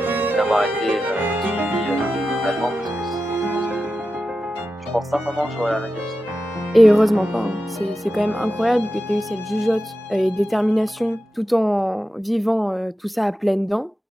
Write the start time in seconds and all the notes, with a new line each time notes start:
Already playing: E2 G4 A#4 C5
0.04 A#3 C#5
0.19 A#4
0.31 C5 G5
0.46 G#4 A#4
0.60 G4 A#4
0.73 G#4 A#4
0.88 G4 C5
1.01 A#4
1.14 F2 G#4 F5
1.30 G#4
1.44 G#3 G4
1.57 D#4 G#4
1.71 G#3 F4
1.86 C#4 G#4
1.97 C2 E4 G5
2.14 C#4 A#4
2.28 C4 G4
2.42 C#4 A#4
2.56 A#3 E4
2.70 G4 A#4
2.85 F2 F4 G#5
2.99 G#4
3.13 F4
3.28 G#4
3.43 G#3
3.56 G#4
3.71 C5
3.84 G#4
3.99 F4
4.14 G#4
4.29 C5
4.43 G#4
4.56 F2 F5
4.86 C3 D#5
5.12 D#4 F#5
5.40 C3 A4 F5
5.69 D#4 D#5
5.96 C5 C#5
6.25 F2 A#4 C5
6.55 F3
6.84 C#4 A#4
7.13 F3 C#4 A#4
7.45 C#4
7.76 A#4 D#5
8.07 F2 C3 G#5
8.14 F3
8.21 G#3
8.28 C4
8.35 C5